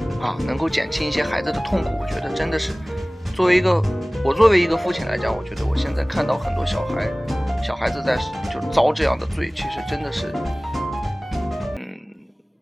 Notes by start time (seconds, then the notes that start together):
0.00 D3 A#3 C4 F4
0.10 A#1, brush sweep, kick, snare
0.38 D2 D3 A#3 C4 A4, kick, snare, hi-hat pedal
0.57 muted upright bass stroke, snare
0.67 C2 A4, brush sweep, kick, snare
0.88 A#4
0.96 A#1 C5, kick, snare, hi-hat pedal
1.14 D3 G#3 C4 F4 D5, muted upright bass stroke, snare
1.24 D2 C5, brush sweep, kick, snare
1.46 F5
1.53 C2 G#5, kick, snare, hi-hat pedal
1.71 F3 G#3 B3 G4 E5, kick, snare
1.82 G1 F5, brush sweep, kick, snare
2.01 D#5
2.10 B1 F5, kick, snare, hi-hat pedal
2.22 G5
2.28 D#3 A#3 D4 G4 F5, snare
2.39 C2 D#5, brush sweep, kick, snare
2.67 D2, kick, snare, hi-hat pedal
2.86 A#4, snare
2.96 F2, brush sweep, kick, snare
3.25 A2, kick, snare, hi-hat pedal
3.44 D#3 G#3 B3 F#4, snare
3.54 G#2, brush sweep, kick, snare
3.83 F#2 D#3 G#3 B3 F#4, kick, snare, hi-hat pedal
4.01 snare
4.12 C#2 B4, brush sweep, kick, snare
4.31 C5, muted upright bass stroke
4.41 F2 C#5, kick, snare, hi-hat pedal
4.59 F3 G#3 A#3 D#4 D#5, snare
4.70 F#2, brush sweep, kick, snare
4.74 F5
4.85 C#5, muted upright bass stroke, snare
4.94 A#4
4.98 C#2, kick, snare, hi-hat pedal
5.04 F#4
5.17 F3 G#3 A#3 F#4 G#4, snare
5.28 A#1, brush sweep, kick, snare
5.32 A#4
5.56 C#2, kick, snare, hi-hat pedal
5.75 A#3 C4 D4 D#4, snare
5.85 C2, brush sweep, kick, snare
6.04 muted upright bass stroke
6.13 A#1 D3 A#3 C4 D#4, kick, snare, hi-hat pedal
6.18 D5
6.32 snare
6.42 F1 F5, brush sweep, kick, snare
6.62 D#5
6.71 A1, kick, snare, hi-hat pedal
6.75 C5
6.89 D3 A#3 C4 F4, snare
7.00 A#1, brush sweep, kick, snare
7.04 D5
7.28 C2 D3 A#3 C4 A4 G5, kick, snare, hi-hat pedal
7.46 F5, snare
7.57 D2 D5, brush sweep, kick, snare
7.86 D#2 F5, kick, snare, hi-hat pedal
8.04 D3 A#3 C4 A4, snare
8.14 F2 A5, brush sweep, kick, snare
8.33 G5, snare
8.43 G2, kick, snare, hi-hat pedal
8.47 F5
8.61 D3 A#3 C4 A4, snare
8.72 A2, brush sweep, kick, snare
9.01 D2, kick, snare, hi-hat pedal
9.19 snare
9.29 D#2, brush sweep, kick, snare
9.48 muted upright bass stroke
9.59 C2 G#5, kick, snare, hi-hat pedal
9.77 F#5, snare
9.88 A#1 G5, brush sweep, kick, snare
10.08 A#4
10.16 D#2 D5, kick, snare, hi-hat pedal
10.33 D3 G#3 C4 F4 F5, snare
10.44 D2 G5, brush sweep, kick, snare
10.64 A#5
10.73 C2 D3 G#3 C4 F4 C6, kick, snare, hi-hat pedal
10.92 G#5, snare
11.03 G2 G5, brush sweep, kick, snare
11.22 F#5
11.31 D2 D3 G3 B3 F4 F5, kick, snare, hi-hat pedal
11.41 snare
11.50 D#5, muted upright bass stroke, snare
11.60 C2 D5, brush sweep, kick, snare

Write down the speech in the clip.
啊，能够减轻一些孩子的痛苦，我觉得真的是作为一个我作为一个父亲来讲，我觉得我现在看到很多小孩，小孩子在就遭这样的罪，其实真的是，嗯，